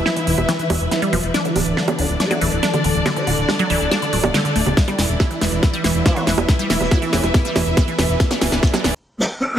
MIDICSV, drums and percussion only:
0, 0, Header, 1, 2, 480
1, 0, Start_track
1, 0, Tempo, 428571
1, 1504, Time_signature, 4, 2, 24, 8
1, 10021, End_track
2, 0, Start_track
2, 0, Title_t, "Drums"
2, 64, Note_on_c, 9, 38, 56
2, 176, Note_off_c, 9, 38, 0
2, 184, Note_on_c, 9, 42, 52
2, 296, Note_off_c, 9, 42, 0
2, 304, Note_on_c, 9, 46, 97
2, 416, Note_off_c, 9, 46, 0
2, 424, Note_on_c, 9, 42, 53
2, 424, Note_on_c, 9, 60, 38
2, 536, Note_off_c, 9, 42, 0
2, 536, Note_off_c, 9, 60, 0
2, 544, Note_on_c, 9, 38, 57
2, 544, Note_on_c, 9, 42, 85
2, 656, Note_off_c, 9, 38, 0
2, 656, Note_off_c, 9, 42, 0
2, 664, Note_on_c, 9, 42, 53
2, 776, Note_off_c, 9, 42, 0
2, 784, Note_on_c, 9, 46, 110
2, 784, Note_on_c, 9, 60, 76
2, 896, Note_off_c, 9, 46, 0
2, 896, Note_off_c, 9, 60, 0
2, 904, Note_on_c, 9, 42, 52
2, 1016, Note_off_c, 9, 42, 0
2, 1024, Note_on_c, 9, 38, 57
2, 1024, Note_on_c, 9, 42, 80
2, 1136, Note_off_c, 9, 38, 0
2, 1136, Note_off_c, 9, 42, 0
2, 1144, Note_on_c, 9, 42, 52
2, 1256, Note_off_c, 9, 42, 0
2, 1264, Note_on_c, 9, 46, 96
2, 1264, Note_on_c, 9, 60, 37
2, 1376, Note_off_c, 9, 46, 0
2, 1376, Note_off_c, 9, 60, 0
2, 1384, Note_on_c, 9, 42, 51
2, 1496, Note_off_c, 9, 42, 0
2, 1504, Note_on_c, 9, 38, 58
2, 1504, Note_on_c, 9, 42, 75
2, 1616, Note_off_c, 9, 38, 0
2, 1616, Note_off_c, 9, 42, 0
2, 1624, Note_on_c, 9, 42, 50
2, 1736, Note_off_c, 9, 42, 0
2, 1744, Note_on_c, 9, 46, 109
2, 1744, Note_on_c, 9, 60, 35
2, 1856, Note_off_c, 9, 46, 0
2, 1856, Note_off_c, 9, 60, 0
2, 1864, Note_on_c, 9, 42, 51
2, 1976, Note_off_c, 9, 42, 0
2, 1984, Note_on_c, 9, 38, 62
2, 2096, Note_off_c, 9, 38, 0
2, 2104, Note_on_c, 9, 42, 51
2, 2104, Note_on_c, 9, 60, 75
2, 2216, Note_off_c, 9, 42, 0
2, 2216, Note_off_c, 9, 60, 0
2, 2224, Note_on_c, 9, 46, 98
2, 2336, Note_off_c, 9, 46, 0
2, 2344, Note_on_c, 9, 42, 51
2, 2456, Note_off_c, 9, 42, 0
2, 2464, Note_on_c, 9, 38, 64
2, 2464, Note_on_c, 9, 42, 80
2, 2576, Note_off_c, 9, 38, 0
2, 2576, Note_off_c, 9, 42, 0
2, 2584, Note_on_c, 9, 42, 52
2, 2584, Note_on_c, 9, 60, 37
2, 2696, Note_off_c, 9, 42, 0
2, 2696, Note_off_c, 9, 60, 0
2, 2704, Note_on_c, 9, 46, 110
2, 2816, Note_off_c, 9, 46, 0
2, 2824, Note_on_c, 9, 42, 52
2, 2936, Note_off_c, 9, 42, 0
2, 2944, Note_on_c, 9, 38, 66
2, 2944, Note_on_c, 9, 42, 75
2, 3056, Note_off_c, 9, 38, 0
2, 3056, Note_off_c, 9, 42, 0
2, 3064, Note_on_c, 9, 42, 50
2, 3064, Note_on_c, 9, 60, 35
2, 3176, Note_off_c, 9, 42, 0
2, 3176, Note_off_c, 9, 60, 0
2, 3184, Note_on_c, 9, 46, 100
2, 3296, Note_off_c, 9, 46, 0
2, 3304, Note_on_c, 9, 42, 48
2, 3416, Note_off_c, 9, 42, 0
2, 3424, Note_on_c, 9, 38, 64
2, 3424, Note_on_c, 9, 42, 73
2, 3424, Note_on_c, 9, 60, 75
2, 3536, Note_off_c, 9, 38, 0
2, 3536, Note_off_c, 9, 42, 0
2, 3536, Note_off_c, 9, 60, 0
2, 3544, Note_on_c, 9, 42, 50
2, 3656, Note_off_c, 9, 42, 0
2, 3664, Note_on_c, 9, 46, 104
2, 3776, Note_off_c, 9, 46, 0
2, 3784, Note_on_c, 9, 42, 51
2, 3896, Note_off_c, 9, 42, 0
2, 3904, Note_on_c, 9, 38, 70
2, 3904, Note_on_c, 9, 60, 40
2, 4016, Note_off_c, 9, 38, 0
2, 4016, Note_off_c, 9, 60, 0
2, 4024, Note_on_c, 9, 42, 49
2, 4136, Note_off_c, 9, 42, 0
2, 4144, Note_on_c, 9, 46, 100
2, 4256, Note_off_c, 9, 46, 0
2, 4264, Note_on_c, 9, 42, 49
2, 4376, Note_off_c, 9, 42, 0
2, 4384, Note_on_c, 9, 38, 72
2, 4384, Note_on_c, 9, 42, 80
2, 4384, Note_on_c, 9, 60, 40
2, 4496, Note_off_c, 9, 38, 0
2, 4496, Note_off_c, 9, 42, 0
2, 4496, Note_off_c, 9, 60, 0
2, 4504, Note_on_c, 9, 42, 51
2, 4616, Note_off_c, 9, 42, 0
2, 4624, Note_on_c, 9, 46, 113
2, 4736, Note_off_c, 9, 46, 0
2, 4744, Note_on_c, 9, 42, 50
2, 4744, Note_on_c, 9, 60, 76
2, 4856, Note_off_c, 9, 42, 0
2, 4856, Note_off_c, 9, 60, 0
2, 4864, Note_on_c, 9, 38, 74
2, 4864, Note_on_c, 9, 42, 72
2, 4976, Note_off_c, 9, 38, 0
2, 4976, Note_off_c, 9, 42, 0
2, 4984, Note_on_c, 9, 42, 49
2, 5096, Note_off_c, 9, 42, 0
2, 5104, Note_on_c, 9, 46, 98
2, 5216, Note_off_c, 9, 46, 0
2, 5224, Note_on_c, 9, 42, 50
2, 5224, Note_on_c, 9, 60, 38
2, 5336, Note_off_c, 9, 42, 0
2, 5336, Note_off_c, 9, 60, 0
2, 5344, Note_on_c, 9, 36, 122
2, 5344, Note_on_c, 9, 38, 76
2, 5344, Note_on_c, 9, 42, 78
2, 5456, Note_off_c, 9, 36, 0
2, 5456, Note_off_c, 9, 38, 0
2, 5456, Note_off_c, 9, 42, 0
2, 5464, Note_on_c, 9, 42, 53
2, 5464, Note_on_c, 9, 60, 41
2, 5576, Note_off_c, 9, 42, 0
2, 5576, Note_off_c, 9, 60, 0
2, 5584, Note_on_c, 9, 38, 73
2, 5584, Note_on_c, 9, 46, 108
2, 5696, Note_off_c, 9, 38, 0
2, 5696, Note_off_c, 9, 46, 0
2, 5704, Note_on_c, 9, 42, 51
2, 5816, Note_off_c, 9, 42, 0
2, 5824, Note_on_c, 9, 36, 117
2, 5824, Note_on_c, 9, 38, 79
2, 5824, Note_on_c, 9, 60, 83
2, 5936, Note_off_c, 9, 36, 0
2, 5936, Note_off_c, 9, 38, 0
2, 5936, Note_off_c, 9, 60, 0
2, 5943, Note_on_c, 9, 42, 51
2, 6055, Note_off_c, 9, 42, 0
2, 6064, Note_on_c, 9, 38, 77
2, 6064, Note_on_c, 9, 46, 94
2, 6176, Note_off_c, 9, 38, 0
2, 6176, Note_off_c, 9, 46, 0
2, 6183, Note_on_c, 9, 42, 50
2, 6295, Note_off_c, 9, 42, 0
2, 6304, Note_on_c, 9, 36, 122
2, 6304, Note_on_c, 9, 38, 81
2, 6304, Note_on_c, 9, 42, 77
2, 6304, Note_on_c, 9, 60, 41
2, 6416, Note_off_c, 9, 36, 0
2, 6416, Note_off_c, 9, 38, 0
2, 6416, Note_off_c, 9, 42, 0
2, 6416, Note_off_c, 9, 60, 0
2, 6423, Note_on_c, 9, 42, 52
2, 6535, Note_off_c, 9, 42, 0
2, 6544, Note_on_c, 9, 38, 78
2, 6544, Note_on_c, 9, 46, 108
2, 6656, Note_off_c, 9, 38, 0
2, 6656, Note_off_c, 9, 46, 0
2, 6664, Note_on_c, 9, 42, 49
2, 6776, Note_off_c, 9, 42, 0
2, 6784, Note_on_c, 9, 36, 117
2, 6784, Note_on_c, 9, 38, 78
2, 6784, Note_on_c, 9, 42, 76
2, 6784, Note_on_c, 9, 60, 41
2, 6896, Note_off_c, 9, 36, 0
2, 6896, Note_off_c, 9, 38, 0
2, 6896, Note_off_c, 9, 42, 0
2, 6896, Note_off_c, 9, 60, 0
2, 6903, Note_on_c, 9, 42, 50
2, 7015, Note_off_c, 9, 42, 0
2, 7023, Note_on_c, 9, 38, 82
2, 7023, Note_on_c, 9, 46, 91
2, 7135, Note_off_c, 9, 38, 0
2, 7135, Note_off_c, 9, 46, 0
2, 7144, Note_on_c, 9, 42, 49
2, 7144, Note_on_c, 9, 60, 81
2, 7256, Note_off_c, 9, 42, 0
2, 7256, Note_off_c, 9, 60, 0
2, 7264, Note_on_c, 9, 36, 122
2, 7264, Note_on_c, 9, 38, 82
2, 7264, Note_on_c, 9, 42, 76
2, 7376, Note_off_c, 9, 36, 0
2, 7376, Note_off_c, 9, 38, 0
2, 7376, Note_off_c, 9, 42, 0
2, 7384, Note_on_c, 9, 42, 53
2, 7496, Note_off_c, 9, 42, 0
2, 7504, Note_on_c, 9, 38, 81
2, 7504, Note_on_c, 9, 46, 98
2, 7616, Note_off_c, 9, 38, 0
2, 7616, Note_off_c, 9, 46, 0
2, 7624, Note_on_c, 9, 42, 52
2, 7624, Note_on_c, 9, 60, 41
2, 7736, Note_off_c, 9, 42, 0
2, 7736, Note_off_c, 9, 60, 0
2, 7743, Note_on_c, 9, 38, 89
2, 7744, Note_on_c, 9, 36, 114
2, 7855, Note_off_c, 9, 38, 0
2, 7856, Note_off_c, 9, 36, 0
2, 7863, Note_on_c, 9, 42, 53
2, 7975, Note_off_c, 9, 42, 0
2, 7983, Note_on_c, 9, 38, 88
2, 7983, Note_on_c, 9, 46, 90
2, 8095, Note_off_c, 9, 38, 0
2, 8095, Note_off_c, 9, 46, 0
2, 8104, Note_on_c, 9, 42, 53
2, 8104, Note_on_c, 9, 60, 40
2, 8216, Note_off_c, 9, 42, 0
2, 8216, Note_off_c, 9, 60, 0
2, 8224, Note_on_c, 9, 36, 115
2, 8224, Note_on_c, 9, 38, 94
2, 8224, Note_on_c, 9, 42, 83
2, 8336, Note_off_c, 9, 36, 0
2, 8336, Note_off_c, 9, 38, 0
2, 8336, Note_off_c, 9, 42, 0
2, 8344, Note_on_c, 9, 42, 56
2, 8456, Note_off_c, 9, 42, 0
2, 8464, Note_on_c, 9, 38, 91
2, 8464, Note_on_c, 9, 46, 107
2, 8464, Note_on_c, 9, 60, 83
2, 8576, Note_off_c, 9, 38, 0
2, 8576, Note_off_c, 9, 46, 0
2, 8576, Note_off_c, 9, 60, 0
2, 8584, Note_on_c, 9, 42, 54
2, 8696, Note_off_c, 9, 42, 0
2, 8704, Note_on_c, 9, 36, 114
2, 8704, Note_on_c, 9, 38, 89
2, 8704, Note_on_c, 9, 42, 77
2, 8816, Note_off_c, 9, 36, 0
2, 8816, Note_off_c, 9, 38, 0
2, 8816, Note_off_c, 9, 42, 0
2, 8824, Note_on_c, 9, 42, 52
2, 8936, Note_off_c, 9, 42, 0
2, 8944, Note_on_c, 9, 38, 91
2, 8944, Note_on_c, 9, 46, 88
2, 8944, Note_on_c, 9, 60, 42
2, 9056, Note_off_c, 9, 38, 0
2, 9056, Note_off_c, 9, 46, 0
2, 9056, Note_off_c, 9, 60, 0
2, 9064, Note_on_c, 9, 42, 52
2, 9176, Note_off_c, 9, 42, 0
2, 9184, Note_on_c, 9, 36, 114
2, 9184, Note_on_c, 9, 38, 96
2, 9184, Note_on_c, 9, 42, 82
2, 9296, Note_off_c, 9, 36, 0
2, 9296, Note_off_c, 9, 38, 0
2, 9296, Note_off_c, 9, 42, 0
2, 9304, Note_on_c, 9, 38, 83
2, 9304, Note_on_c, 9, 42, 56
2, 9416, Note_off_c, 9, 38, 0
2, 9416, Note_off_c, 9, 42, 0
2, 9424, Note_on_c, 9, 38, 94
2, 9424, Note_on_c, 9, 46, 98
2, 9424, Note_on_c, 9, 60, 41
2, 9536, Note_off_c, 9, 38, 0
2, 9536, Note_off_c, 9, 46, 0
2, 9536, Note_off_c, 9, 60, 0
2, 9544, Note_on_c, 9, 38, 83
2, 9544, Note_on_c, 9, 42, 54
2, 9656, Note_off_c, 9, 38, 0
2, 9656, Note_off_c, 9, 42, 0
2, 9664, Note_on_c, 9, 36, 117
2, 9664, Note_on_c, 9, 38, 98
2, 9776, Note_off_c, 9, 36, 0
2, 9776, Note_off_c, 9, 38, 0
2, 9784, Note_on_c, 9, 38, 80
2, 9784, Note_on_c, 9, 42, 55
2, 9784, Note_on_c, 9, 60, 84
2, 9896, Note_off_c, 9, 38, 0
2, 9896, Note_off_c, 9, 42, 0
2, 9896, Note_off_c, 9, 60, 0
2, 9904, Note_on_c, 9, 38, 102
2, 9904, Note_on_c, 9, 46, 88
2, 10016, Note_off_c, 9, 38, 0
2, 10016, Note_off_c, 9, 46, 0
2, 10021, End_track
0, 0, End_of_file